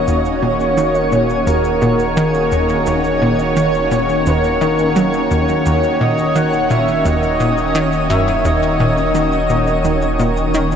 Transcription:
Already playing: D#1 D#3 A#3 C#4 F#4 C#5 D#5 F#5
0.07 D#2 G#4, cabasa
0.25 cabasa
0.42 A#2
0.60 cabasa
0.77 D#3, cabasa
0.95 cabasa, low woodblock
1.12 A#2, cabasa
1.30 cabasa
1.47 D#2 A#4, cabasa
1.64 cabasa
1.82 A#2, cabasa
1.99 cabasa
2.17 D#3 A#4, cabasa, low woodblock
2.34 cabasa
2.52 D#2, cabasa
2.69 cabasa
2.86 D#2 C#5, cabasa
3.04 cabasa
3.22 A#2
3.39 cabasa, low woodblock
3.57 D#3, cabasa
3.74 cabasa
3.91 A#2, cabasa
4.09 cabasa
4.26 D#2 A#4, cabasa
4.44 cabasa
4.61 D#3, cabasa, low woodblock
4.79 cabasa
4.96 F#3, cabasa
5.13 cabasa
5.31 D#2, cabasa
5.48 cabasa
5.66 D#1 D#2 C#5 D#6, cabasa
5.83 cabasa
6.01 A#2 D#5, low woodblock
6.18 cabasa
6.35 D#3 F#5, cabasa
6.53 cabasa
6.70 A#2 E5, cabasa
6.88 cabasa
7.05 D#2 D#5, cabasa
7.23 cabasa, low woodblock
7.40 A#2, cabasa
7.58 cabasa
7.75 D#3, cabasa
7.92 cabasa
8.10 F#2 E5, cabasa
8.27 cabasa
8.45 D#2 D#5, cabasa, low woodblock
8.62 cabasa
8.80 A#2
8.97 cabasa
9.15 D#3, cabasa
9.32 cabasa
9.49 A#2, cabasa
9.67 cabasa, low woodblock
9.84 D#2, cabasa
10.02 cabasa
10.19 A#2, cabasa
10.37 cabasa
10.54 D#3, cabasa
10.72 cabasa

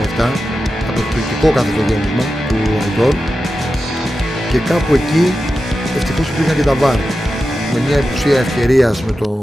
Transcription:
0.04 E1 A2 E3 A3, kick, crash
0.19 E1 A2 E3 A3, kick
0.34 E1 A2 E3 A3, snare, crash
0.49 E1 A2 E3 A3
0.65 E1 A2 E3 A3, kick, crash
0.80 B1 A2 E3 A3, kick
0.96 C#2 A2 E3 A3, snare, crash
1.12 D2 D3 A3 D4, kick, crash
1.26 D2 D3 A3 D4, crash
1.42 D2 D3 A3 D4, kick
1.57 D2 D3 A3 D4, snare, crash
1.72 D2 D3 A3 D4
1.89 D2 D3 A3 D4, kick, crash
2.04 B2 D3 A3 D4, kick
2.19 D2 D3 A3 D4, snare, crash
2.37 D3 A3 D4
2.50 G1 G2 D3, kick, crash
2.54 G3
2.65 G1 G2 D3 G3, kick
2.80 G1 G2 D3 G3, snare, crash
2.96 G1 G2 D3 G3
3.11 E1 E2 B2 E3, kick, crash
3.27 B1 E2 B2 E3, kick
3.41 E1 E2 B2 E3, snare, crash
3.57 E1 E2 B2 E3, snare
3.72 E1 E2 B2 E3, kick, crash
3.87 E1 E2 B2 E3
4.03 B1 E2 B2 E3, snare, open hi-hat
4.19 A1 A2 E3 A3, kick, crash
4.33 A1 A2 E3 A3
4.50 A1 A2 E3 A3, kick
4.65 A1 A2 E3 A3, snare, open hi-hat
4.80 E1 A2 E3 A3, kick
4.95 A1 D3 A3 D4, kick, open hi-hat
5.11 A1 D3 A3 D4
5.25 A1 D3 A3 D4, snare, open hi-hat
5.41 A1 D3 A3 D4
5.49 kick
5.56 B1 B2 F#3 B3, kick, open hi-hat
5.71 B1 B2 F#3 B3, kick
5.85 B1 B2 F#3, snare, open hi-hat
5.90 B3
6.02 F#2 B2 F#3 B3, kick
6.17 E1 E2 B2, kick, open hi-hat
6.21 E3
6.33 E1 E2 B2 E3
6.47 G#1 E2, snare, open hi-hat
6.51 B2 E3
6.64 A1 A2 E3 A3, kick
6.77 A1 A3, open hi-hat
6.82 A2 E3
6.94 A1 A2 E3 A3, kick
7.08 A1 A3, snare, open hi-hat
7.12 A2 E3
7.25 E1 A2 E3 A3, kick
7.41 A1 D3 A3 D4, kick, open hi-hat
7.54 A1 D3 A3 D4
7.71 A1 D3 A3 D4, snare, open hi-hat
7.86 A1 D3 A3 D4
7.95 kick
8.02 B1 B2 F#3 B3, kick, open hi-hat
8.18 B1 B2 F#3 B3, kick
8.31 B1, snare
8.36 B2 F#3 B3
8.47 D#2 F#3 B3, snare
8.51 B2
8.63 E1, kick, floor tom
8.78 floor tom
8.93 E2, snare, floor tom
9.09 E1, kick, floor tom

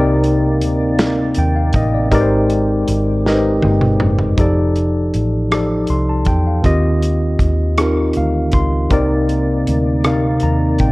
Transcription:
Already playing: C2 C3 A#3 C4 D#4 A#4 D5 G5
0.24 closed hi-hat
0.61 D2, closed hi-hat
0.99 snare, closed hi-hat
1.34 D#2, closed hi-hat
1.39 G5
1.56 F5
1.73 A1 D#5, kick, closed hi-hat
1.94 D5
2.11 G#1 G#3 C4 D#4 G4 A#4 B4 D5, kick, closed hi-hat
2.21 C5
2.50 closed hi-hat
2.88 G#1, closed hi-hat
3.25 G#3 D#4 G4 A#4 B4 D#5, snare
3.34 C5
3.62 G1, high tom
3.81 mid tom
4.00 F#1, mid tom
4.19 floor tom
4.37 F1 F3 D#4 G4 A4 D5, kick, closed hi-hat
4.76 closed hi-hat
5.14 A1, closed hi-hat
5.51 F3 D#4 G4 A4 D5, cross-stick, closed hi-hat
5.87 C2 C6, closed hi-hat
6.10 A5
6.25 E2 G5, kick, closed hi-hat
6.47 F5
6.63 D#2 D#3 C4 F4 G4 D#5, kick, closed hi-hat
7.03 closed hi-hat
7.39 D#2, kick, closed hi-hat
7.78 C4 D#4 F4 G4 A#4, cross-stick, closed hi-hat
8.13 D2 F5, closed hi-hat
8.52 C#2 C6, kick, closed hi-hat
8.89 C2 C3 A#3 C4 D#4 A#4 D5, kick, closed hi-hat
9.29 closed hi-hat
9.67 D2, closed hi-hat
10.04 C3 C4 D#4 A#4 F5, cross-stick, closed hi-hat
10.40 D#2 A#5, closed hi-hat
10.78 A1 G5, kick, closed hi-hat

